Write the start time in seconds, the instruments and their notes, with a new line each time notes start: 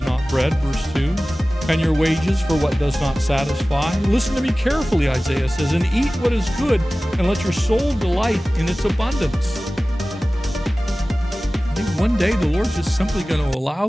Already playing: analog synth pad D#3 D#4 F4 A#4, supersaw synth D5 F5, synth pluck F5
0.07 synth arpeggio sound G4, kick, snare, closed hi-hat, ride, shaker
0.18 synth arpeggio sound A#3, supersaw synth G5 A#5, synth pluck A#5, closed hi-hat
0.29 analog synth bass D#2, synth arpeggio sound G3, open hi-hat, ride, shaker
0.40 analog synth bass D#2, synth arpeggio sound F3, closed hi-hat, shaker
0.51 synth arpeggio sound G3, supersaw synth D#5 G5, synth pluck G5, kick, closed hi-hat, ride, shaker
0.62 synth arpeggio sound F3, closed hi-hat
0.73 analog synth bass D#1, synth arpeggio sound A3, open hi-hat, ride, shaker
0.84 analog synth bass D#2, synth arpeggio sound D4, closed hi-hat, shaker
0.95 synth arpeggio sound G4, supersaw synth D5 F5, synth pluck F5, kick, snare, closed hi-hat, ride, shaker
1.06 synth arpeggio sound A#3, closed hi-hat
1.17 analog synth bass D#2, synth arpeggio sound G3, supersaw synth C5 D#5, synth pluck D#5, open hi-hat, ride, shaker
1.28 analog synth bass D#2, synth arpeggio sound F3, open hi-hat, shaker
1.39 synth arpeggio sound G3, analog synth pad G#3 C4 G4, supersaw synth C5 D#5, synth pluck D#5, kick, ride, shaker
1.51 synth arpeggio sound F3, closed hi-hat
1.62 analog synth bass D#2, synth arpeggio sound G#3, open hi-hat, ride, shaker
1.73 analog synth bass D#2, synth arpeggio sound D4, supersaw synth C5 D#5, synth pluck D#5, closed hi-hat, shaker
1.84 synth arpeggio sound G4, kick, snare, closed hi-hat, ride, shaker
1.95 synth arpeggio sound A#3, supersaw synth D#5 G5, synth pluck G5, closed hi-hat
2.06 analog synth bass D#2, synth arpeggio sound G3, open hi-hat, ride, shaker
2.17 analog synth bass D#2, synth arpeggio sound F3, closed hi-hat, shaker
2.28 synth arpeggio sound G3, supersaw synth D#5 G5, synth pluck G5, kick, closed hi-hat, ride, shaker
2.39 synth arpeggio sound F3, closed hi-hat
2.50 analog synth bass D#1, synth arpeggio sound G#3, open hi-hat, ride, shaker
2.61 analog synth bass D#2, synth arpeggio sound D4, closed hi-hat, shaker
2.72 synth arpeggio sound G4, supersaw synth D#5 G5, synth pluck G5, kick, snare, closed hi-hat, ride, shaker
2.83 synth arpeggio sound A#3, closed hi-hat
2.94 analog synth bass D#1, synth arpeggio sound G3, supersaw synth C5 G#5, synth pluck G#5, open hi-hat, ride, shaker
3.05 analog synth bass D#1, synth arpeggio sound F3, closed hi-hat, shaker
3.16 synth arpeggio sound G3, analog synth pad F4, supersaw synth G#4 C5, synth pluck C5, kick, closed hi-hat, ride, shaker
3.27 synth arpeggio sound F3, closed hi-hat
3.38 analog synth bass D#2, synth arpeggio sound G#3, open hi-hat, ride, shaker
3.49 analog synth bass D#2, synth arpeggio sound D4, supersaw synth G#4 C5, synth pluck C5, closed hi-hat, shaker
3.60 synth arpeggio sound G4, kick, snare, closed hi-hat, ride, shaker
3.71 synth arpeggio sound A#3, supersaw synth C5 D#5, synth pluck D#5, closed hi-hat
3.82 analog synth bass D#2, synth arpeggio sound G3, open hi-hat, ride, shaker
3.93 analog synth bass D#2, synth arpeggio sound F3, closed hi-hat, shaker
4.04 synth arpeggio sound G3, supersaw synth C5 D#5, synth pluck D#5, kick, closed hi-hat, ride, shaker
4.15 synth arpeggio sound F3, closed hi-hat
4.26 analog synth bass D#1, synth arpeggio sound G#3, open hi-hat, ride, shaker
4.37 analog synth bass D#2, synth arpeggio sound D4, closed hi-hat, shaker
4.48 synth arpeggio sound G4, supersaw synth C5 D#5, synth pluck D#5, kick, snare, closed hi-hat, ride, shaker
4.59 synth arpeggio sound A#3, closed hi-hat
4.70 analog synth bass D#1, synth arpeggio sound G3, supersaw synth G#4 F5, synth pluck F5, open hi-hat, ride, shaker
4.81 analog synth bass D#1, synth arpeggio sound F3, open hi-hat, shaker
4.92 analog synth pad F3 C4 D#4 A4, synth arpeggio sound G3, supersaw synth A4 F5, synth pluck F5, kick, closed hi-hat, ride, shaker
5.03 synth arpeggio sound F3, closed hi-hat
5.14 analog synth bass F2, synth arpeggio sound A3, open hi-hat, ride, shaker
5.25 analog synth bass D#2, synth arpeggio sound D4, supersaw synth A4 F5, synth pluck F5, closed hi-hat, shaker
5.37 synth arpeggio sound G4, kick, snare, closed hi-hat, ride, shaker
5.48 synth arpeggio sound A3, supersaw synth F5 A5, synth pluck A5, closed hi-hat
5.59 analog synth bass F2, synth arpeggio sound G3, open hi-hat, ride, shaker
5.70 analog synth bass F2, synth arpeggio sound F3, closed hi-hat, shaker
5.81 synth arpeggio sound G3, supersaw synth F5 A5, synth pluck A5, kick, closed hi-hat, ride, shaker
5.92 synth arpeggio sound F3, closed hi-hat
6.03 analog synth bass F1, synth arpeggio sound A3, open hi-hat, ride, shaker
6.14 analog synth bass F2, synth arpeggio sound D4, closed hi-hat, shaker
6.25 synth arpeggio sound G4, supersaw synth F5 A5, synth pluck A5, kick, snare, closed hi-hat, ride, shaker
6.36 synth arpeggio sound A3, closed hi-hat
6.47 analog synth bass F1, synth arpeggio sound G3, supersaw synth G5 A#5, synth pluck A#5, open hi-hat, ride, shaker
6.58 analog synth bass F1, synth arpeggio sound F3, closed hi-hat, shaker
6.69 synth arpeggio sound G3, supersaw synth A4 C5, synth pluck C5, kick, closed hi-hat, ride, shaker
6.80 synth arpeggio sound F3, closed hi-hat
6.91 analog synth bass F2, synth arpeggio sound A3, open hi-hat, ride, shaker
7.02 analog synth bass D#2, synth arpeggio sound D4, supersaw synth A4 C5, synth pluck C5, closed hi-hat, shaker
7.13 synth arpeggio sound G4, kick, snare, closed hi-hat, ride, shaker
7.24 synth arpeggio sound A3, supersaw synth C5 D#5, synth pluck D#5, snare, closed hi-hat
7.35 analog synth bass F2, synth arpeggio sound G3, open hi-hat, ride, shaker
7.46 analog synth bass F2, synth arpeggio sound F3, closed hi-hat, shaker
7.57 synth arpeggio sound G3, supersaw synth F4 D5, synth pluck D5, kick, closed hi-hat, ride, shaker
7.68 synth arpeggio sound F3, closed hi-hat
7.79 analog synth bass F2, synth arpeggio sound A3, kick, open hi-hat, ride, shaker
7.90 analog synth bass F2, synth arpeggio sound D4, closed hi-hat, shaker
8.01 synth arpeggio sound G4, supersaw synth A4 C5, synth pluck C5, kick, snare, closed hi-hat, ride, shaker
8.12 synth arpeggio sound A3, snare, closed hi-hat
8.23 analog synth bass F2, synth arpeggio sound G3, supersaw synth G4 A#4, synth pluck A#4, open hi-hat, ride, shaker
8.34 analog synth bass F2, synth arpeggio sound F3, snare, open hi-hat, shaker
8.45 analog synth pad G3 D4 F4 A#4, synth arpeggio sound G3, supersaw synth G4 A#4, synth pluck A#4, kick, closed hi-hat, ride, shaker
8.56 synth arpeggio sound F3, closed hi-hat
8.67 analog synth bass G1, synth arpeggio sound A3, open hi-hat, ride, shaker
8.78 analog synth bass F1, synth arpeggio sound D4, supersaw synth G4 A#4, synth pluck A#4, closed hi-hat, shaker
8.89 synth arpeggio sound G4, kick, snare, closed hi-hat, ride, shaker
9.00 synth arpeggio sound A#3, supersaw synth A#4 D5, synth pluck D5, closed hi-hat
9.11 analog synth bass G1, synth arpeggio sound G3, open hi-hat, ride, shaker
9.23 analog synth bass G1, synth arpeggio sound F3, closed hi-hat, shaker
9.33 synth arpeggio sound G3, supersaw synth A#4 D5, synth pluck D5, kick, closed hi-hat, ride, shaker
9.45 synth arpeggio sound F3, closed hi-hat
9.56 analog synth bass G2, synth arpeggio sound A3, open hi-hat, ride, shaker
9.67 analog synth bass G1, synth arpeggio sound D4, closed hi-hat, shaker
9.78 synth arpeggio sound G4, supersaw synth A#4 D5, synth pluck D5, kick, snare, closed hi-hat, ride, shaker
9.89 synth arpeggio sound A#3, closed hi-hat
10.00 analog synth bass G2, synth arpeggio sound G3, supersaw synth G4 D#5, synth pluck D#5, open hi-hat, ride, shaker
10.11 analog synth bass G2, synth arpeggio sound F3, closed hi-hat, shaker
10.22 synth arpeggio sound G3, supersaw synth A#4 D5, synth pluck D5, kick, closed hi-hat, ride, shaker
10.33 synth arpeggio sound F3, closed hi-hat
10.44 analog synth bass G1, synth arpeggio sound A3, open hi-hat, ride, shaker
10.55 analog synth bass F1, synth arpeggio sound D4, supersaw synth A#4 D5, synth pluck D5, closed hi-hat, shaker
10.66 synth arpeggio sound G4, kick, snare, closed hi-hat, ride, shaker
10.77 synth arpeggio sound A#3, supersaw synth D5 F5, synth pluck F5, closed hi-hat
10.88 analog synth bass G1, synth arpeggio sound G3, open hi-hat, ride, shaker
10.99 analog synth bass G1, synth arpeggio sound F3, closed hi-hat, shaker
11.10 synth arpeggio sound G3, supersaw synth D5 F5, synth pluck F5, kick, closed hi-hat, ride, shaker
11.21 synth arpeggio sound F3, closed hi-hat
11.32 analog synth bass G2, synth arpeggio sound A3, open hi-hat, ride, shaker
11.43 analog synth bass G1, synth arpeggio sound D4, closed hi-hat, shaker
11.54 synth arpeggio sound G4, supersaw synth D5 F5, synth pluck F5, kick, snare, closed hi-hat, ride, shaker
11.65 synth arpeggio sound A#3, closed hi-hat
11.76 analog synth bass G2, synth arpeggio sound G3, supersaw synth A#4 G5, synth pluck G5, open hi-hat, ride, shaker
11.87 analog synth bass G2, synth arpeggio sound F3, open hi-hat, shaker
11.98 analog synth pad D#3 D#4, synth arpeggio sound G3, supersaw synth C5 D#5, synth pluck D#5, kick, closed hi-hat, ride, shaker
12.09 synth arpeggio sound F3, closed hi-hat
12.20 analog synth bass D#2, synth arpeggio sound A3, open hi-hat, ride, shaker
12.31 analog synth bass A#1, synth arpeggio sound D4, supersaw synth C5 D#5, synth pluck D#5, closed hi-hat, shaker
12.42 synth arpeggio sound G4, kick, snare, closed hi-hat, ride, shaker
12.53 synth arpeggio sound A#3, supersaw synth D#5 G5, synth pluck G5, closed hi-hat
12.64 analog synth bass D#2, synth arpeggio sound G3, open hi-hat, ride, shaker
12.75 analog synth bass D#2, synth arpeggio sound F3, closed hi-hat, shaker
12.86 synth arpeggio sound G3, supersaw synth D#5 G5, synth pluck G5, kick, closed hi-hat, ride, shaker
12.98 synth arpeggio sound F3, closed hi-hat
13.09 analog synth bass D#1, synth arpeggio sound A3, open hi-hat, ride, shaker
13.20 analog synth bass D#2, synth arpeggio sound D4, closed hi-hat, shaker
13.31 synth arpeggio sound G4, supersaw synth D#5 G5, synth pluck G5, kick, snare, closed hi-hat, ride, shaker
13.42 synth arpeggio sound A#3, closed hi-hat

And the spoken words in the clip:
not bread, verse 2, and your wages for what does not satisfy? Listen to me carefully, Isaiah says, and eat what is good, and let your soul delight in its abundance. I think one day the Lord's just simply going to allow